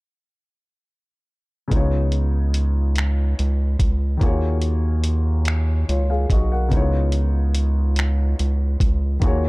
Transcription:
1.68 4.16 C#3 medium
1.68 4.17 B3 medium
1.68 kick medium
1.68 closed hi-hat soft
1.72 3.34 C#2 medium
1.72 4.18 D#4 medium
1.72 4.19 F4 medium
1.76 4.20 C#5 medium
2.12 closed hi-hat soft
2.54 closed hi-hat medium
2.96 finger snap medium
2.96 closed hi-hat medium
3.39 3.76 C#2 medium
3.39 closed hi-hat soft
3.80 4.18 C#2 medium
3.80 kick medium
3.80 closed hi-hat medium
4.17 6.65 D#3 medium
4.17 6.66 A#3 medium
4.17 5.84 F4 medium
4.17 kick medium
4.21 5.84 D#2 loud
4.21 5.85 F#4 medium
4.21 5.86 G#4 medium
4.21 closed hi-hat soft
4.26 5.87 C#5 medium
4.62 closed hi-hat soft
5.04 closed hi-hat medium
5.45 finger snap medium
5.45 closed hi-hat medium
5.89 6.26 C#2 medium
5.89 6.09 F4 soft
5.89 6.08 C#5 medium
5.89 closed hi-hat soft
6.10 6.30 G#4 soft
6.10 6.29 F5 medium
6.30 6.74 B1 medium
6.30 6.51 F#4 soft
6.30 6.51 D#5 soft
6.30 kick medium
6.30 closed hi-hat medium
6.52 6.91 A#4 soft
6.52 6.91 F#5 soft
6.69 8.35 C#2 loud
6.69 9.16 C#3 medium
6.69 9.17 B3 medium
6.69 9.18 D#4 medium
6.69 kick medium
6.69 closed hi-hat soft
6.74 6.79 E4 medium
6.74 9.20 C#5 medium
6.81 9.21 F4 medium
7.12 closed hi-hat soft
7.55 closed hi-hat medium
7.96 finger snap medium
7.96 closed hi-hat medium
8.39 8.77 C#2 medium
8.39 closed hi-hat soft
8.80 9.18 C#2 medium
8.80 kick medium
8.80 closed hi-hat medium
9.20 9.49 D#2 medium
9.20 9.49 D#3 medium
9.20 9.49 A#3 medium
9.20 9.49 F4 medium
9.20 kick medium
9.20 closed hi-hat soft
9.24 9.49 F#4 medium
9.24 9.49 G#4 medium
9.24 9.49 C#5 medium

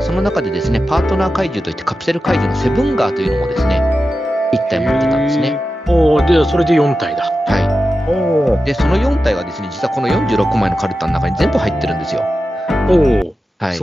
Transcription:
0.00 0.24 A1 loud
0.00 0.78 G3 medium
0.00 0.78 A3 medium
0.00 0.79 C4 medium
0.00 0.79 E4 medium
0.00 0.79 A4 medium
0.00 0.18 C5 medium
0.17 0.30 A4 medium
0.30 1.24 G4 medium
0.64 0.81 C2 medium
0.95 1.43 D2 loud
0.95 2.09 F3 medium
0.95 2.09 C4 medium
0.95 2.09 D4 medium
0.95 2.10 E4 medium
0.95 1.04 G#4 medium
1.04 2.13 A4 medium
2.26 2.85 G1 loud
2.26 3.39 G3 medium
2.26 3.39 B3 medium
2.26 3.40 D4 medium
2.26 3.40 F4 medium
2.26 2.35 G4 medium
2.34 3.43 A4 medium
2.61 3.27 G4 medium
3.25 3.42 B1 medium
3.25 3.59 B4 loud
3.56 4.04 C2 medium
3.56 4.69 G3 medium
3.56 4.70 A#3 medium
3.56 4.70 D4 medium
3.56 4.70 E4 medium
3.56 3.65 G#4 medium
3.56 3.89 E5 loud
3.65 4.74 A4 medium
3.92 4.11 D5 loud
4.12 4.23 C5 medium
4.25 5.17 E5 loud
4.86 5.17 A1 medium
4.86 6.00 G3 medium
4.86 6.00 A3 medium
4.86 6.00 C4 medium
4.86 6.01 E4 medium
4.86 6.01 A4 medium
5.86 6.03 C2 medium
5.86 6.16 F5 loud
6.16 6.65 D2 loud
6.16 7.31 E3 medium
6.16 7.30 F3 medium
6.16 7.30 C4 medium
6.16 7.31 D4 medium
6.16 7.31 A4 medium
6.16 6.52 G5 loud
6.52 7.52 F5 loud
7.47 8.07 G1 loud
7.47 8.61 G3 medium
7.47 8.61 B3 medium
7.47 8.61 D4 medium
7.47 8.62 F4 medium
7.47 8.62 A4 medium
7.47 7.71 D5 medium
7.70 7.90 E5 medium
7.92 8.01 F5 medium
8.13 8.75 D5 medium
8.47 8.64 B1 medium
8.78 9.25 C2 loud
8.78 9.91 G3 medium
8.78 9.92 A#3 medium
8.78 9.92 D4 medium
8.78 9.92 E4 medium
8.78 9.93 A4 medium
9.79 10.11 G5 medium
10.08 10.67 A1 loud
10.08 11.21 G3 medium
10.08 11.22 A3 medium
10.08 11.22 C4 medium
10.08 11.22 E4 medium
10.08 11.23 A4 medium
10.08 10.43 A5 loud
10.43 11.39 G5 loud
11.08 11.25 C2 medium
11.37 11.86 D2 loud
11.37 12.52 F3 medium
11.37 12.52 C4 medium
11.37 12.53 D4 medium
11.37 12.53 E4 medium
11.37 11.40 D#5 medium
11.41 12.53 A4 medium
11.41 11.61 E5 loud
11.64 11.85 F5 medium
11.86 12.05 G5 loud
12.07 12.67 E5 medium
12.68 13.22 G1 loud
12.68 13.22 G3 medium
12.68 13.22 B3 medium
12.68 13.22 D4 medium
12.68 13.22 F4 medium
12.68 13.22 A4 medium
13.05 13.22 F5 medium

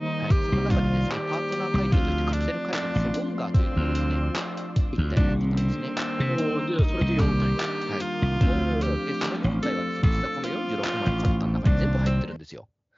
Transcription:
0.00 0.69 D#3 medium
0.00 1.89 D#3 medium
0.00 0.70 G3 medium
0.00 0.71 A#3 medium
0.00 0.32 D#4 loud
0.00 0.67 D#4 medium
0.00 1.89 C5 medium
0.00 1.94 D5 loud
0.00 1.89 A#5 medium
0.30 0.72 G4 loud
0.30 muted slap bass stroke soft
0.30 kick loud
0.30 closed hi-hat medium
0.52 1.04 C2 medium
0.69 1.87 D#3 loud
0.69 1.88 G3 medium
0.69 1.88 A#3 medium
0.69 1.89 D4 loud
0.69 1.13 F4 loud
0.69 kick medium
0.69 clap soft
0.69 closed hi-hat medium
1.11 1.94 G4 loud
1.11 clap loud
1.11 closed hi-hat medium
1.33 closed hi-hat soft
1.52 closed hi-hat medium
1.74 1.88 C2 medium
1.91 2.46 D2 loud
1.91 3.09 F3 loud
1.91 3.09 A3 medium
1.91 3.10 C4 medium
1.91 3.10 D4 loud
1.91 2.34 F4 loud
1.91 5.14 F4 medium
1.91 5.14 D5 medium
1.91 5.14 C6 loud
1.91 kick loud
1.91 closed hi-hat medium
2.33 2.73 D4 loud
2.33 closed hi-hat medium
2.73 3.25 D4 loud
2.73 clap loud
2.73 closed hi-hat medium
2.95 3.09 A1 medium
3.13 5.12 F3 medium
3.13 5.12 A3 medium
3.13 5.13 C4 medium
3.13 5.13 D4 medium
3.13 closed hi-hat medium
3.54 4.72 C4 medium
3.54 kick loud
3.54 closed hi-hat medium
3.76 4.28 D2 medium
3.95 closed hi-hat medium
4.36 clap loud
4.36 closed hi-hat medium
4.57 closed hi-hat soft
4.76 kick medium
4.76 closed hi-hat medium
4.98 5.12 D2 medium
5.15 5.70 C2 loud
5.15 6.33 D#3 loud
5.15 6.33 G3 medium
5.15 6.34 A#3 medium
5.15 5.33 D4 loud
5.15 6.34 D4 loud
5.15 8.38 A#4 medium
5.15 8.38 C6 loud
5.15 8.38 D#6 medium
5.15 kick loud
5.15 closed hi-hat medium
5.57 6.80 C4 loud
5.57 closed hi-hat medium
5.98 clap loud
5.98 closed hi-hat medium
6.20 6.34 C3 medium
6.38 7.15 D#3 medium
6.38 7.15 G3 medium
6.38 7.15 A#3 medium
6.38 7.15 D#4 loud
6.38 closed hi-hat medium
6.79 7.21 D#4 loud
6.79 muted slap bass stroke soft
6.79 kick loud
6.79 closed hi-hat medium
7.01 7.52 C2 medium
7.18 8.36 D#3 loud
7.18 8.37 G3 medium
7.18 8.37 A#3 medium
7.18 8.38 D4 loud
7.18 8.02 G4 loud
7.18 kick medium
7.18 clap soft
7.18 closed hi-hat medium
7.60 clap loud
7.60 closed hi-hat medium
7.82 closed hi-hat soft
8.00 8.83 F4 loud
8.00 closed hi-hat medium
8.22 8.36 C2 medium
8.40 8.94 D2 loud
8.40 9.57 F3 loud
8.40 9.58 A3 medium
8.40 9.59 C4 medium
8.40 9.59 D4 loud
8.40 12.36 C5 medium
8.40 11.62 F5 medium
8.40 11.62 D6 medium
8.40 kick loud
8.40 closed hi-hat medium
8.81 9.37 G4 loud
8.81 closed hi-hat medium
9.22 clap loud
9.22 closed hi-hat medium
9.44 9.58 A1 medium
9.61 11.60 F3 medium
9.61 11.61 A3 medium
9.61 11.61 C4 medium
9.61 11.62 D4 medium
9.61 10.00 A4 loud
9.61 closed hi-hat medium
10.03 10.19 A1 loud
10.03 10.45 A4 loud
10.03 kick loud
10.03 closed hi-hat medium
10.44 10.84 F4 loud
10.44 closed hi-hat medium
10.84 11.43 F4 loud
10.84 clap loud
10.84 closed hi-hat medium
11.06 11.58 A1 medium
11.06 closed hi-hat soft
11.25 kick medium
11.25 closed hi-hat medium
11.64 12.19 C2 loud
11.64 12.36 D#3 medium
11.64 12.36 G3 medium
11.64 12.36 A#3 medium
11.64 12.03 D4 loud
11.64 12.36 D5 loud
11.64 12.36 A#5 medium
11.64 kick loud
11.64 closed hi-hat medium
12.06 12.23 C4 medium
12.06 closed hi-hat medium

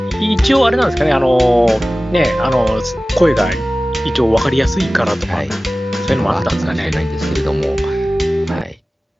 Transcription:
0.00 0.10 G2 medium
0.11 0.53 F2 medium
0.11 0.41 A4 medium
0.11 kick soft
0.11 ride medium
0.39 0.84 G4 loud
0.39 kick medium
0.39 ride medium
0.54 0.96 D#2 medium
0.54 hi-hat pedal medium
0.82 1.65 F4 medium
0.82 ride soft
0.97 1.22 C2 medium
0.97 kick soft
0.97 ride medium
1.25 1.32 C2 soft
1.39 1.81 B1 medium
1.39 kick soft
1.39 hi-hat pedal medium
1.39 ride medium
1.67 snare medium
1.67 ride soft
1.80 2.23 A1 medium
1.80 2.46 F3 medium
1.80 2.46 C4 medium
1.80 2.46 D#4 medium
1.80 2.46 A4 medium
1.80 kick soft
1.80 ride medium
2.15 2.71 C5 loud
2.24 2.66 G1 medium
2.24 kick soft
2.24 hi-hat pedal medium
2.24 ride medium
2.52 ride soft
2.67 2.93 F1 medium
2.67 2.97 B4 medium
2.67 kick soft
2.67 ride medium
2.94 3.02 F1 soft
2.94 3.11 A4 medium
3.09 3.50 A1 medium
3.09 3.37 C5 medium
3.09 kick soft
3.09 hi-hat pedal medium
3.09 ride medium
3.37 3.51 G3 soft
3.37 3.51 A#3 medium
3.37 3.51 E4 medium
3.37 snare soft
3.37 ride soft
3.41 4.78 A#4 medium
3.52 3.93 C2 medium
3.52 kick soft
3.52 ride medium
3.94 4.36 D2 medium
3.94 kick soft
3.94 hi-hat pedal medium
3.94 ride medium
4.37 4.78 E2 medium
4.37 kick soft
4.37 snare soft
4.37 ride medium
4.65 kick soft
4.79 5.21 F2 medium
4.79 5.05 G3 medium
4.79 5.05 A#3 medium
4.79 5.05 E4 medium
4.79 kick soft
4.79 hi-hat pedal medium
4.79 ride medium
5.07 snare medium
5.07 ride soft
5.22 5.63 G2 medium
5.22 kick soft
5.22 ride medium
5.50 snare medium
5.65 6.06 G2 medium
5.65 6.47 B4 medium
5.65 kick soft
5.65 hi-hat pedal medium
5.65 ride medium
5.93 snare soft
5.93 ride soft
6.07 6.49 F2 medium
6.07 kick soft
6.07 ride medium
6.50 6.91 E2 medium
6.50 6.76 F3 medium
6.50 6.76 B3 medium
6.50 6.77 D4 medium
6.50 kick soft
6.50 hi-hat pedal medium
6.50 ride medium
6.92 7.34 D2 medium
6.92 7.37 A4 medium
6.92 kick soft
6.92 ride medium
7.21 7.34 F3 medium
7.21 7.34 B3 medium
7.21 7.35 D4 medium
7.21 snare soft
7.35 7.76 C#2 medium
7.35 8.44 G4 medium
7.35 kick soft
7.35 hi-hat pedal medium
7.35 ride medium
7.63 ride soft
7.78 7.91 D2 medium
7.78 kick soft
7.78 ride medium
7.92 8.06 B1 medium
8.06 8.19 G1 medium
8.20 8.61 E2 medium
8.20 kick soft
8.20 hi-hat pedal medium
8.20 ride medium
8.47 8.61 F3 medium
8.47 8.61 C4 medium
8.47 8.61 D#4 medium
8.47 8.61 A4 medium
8.47 ride soft

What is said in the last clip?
一応あれなんですかね、あの、ね、あの、声が一応分かりやすいからとか、はい。そういうのもあったんかもですかねしれないんですけれども、はい。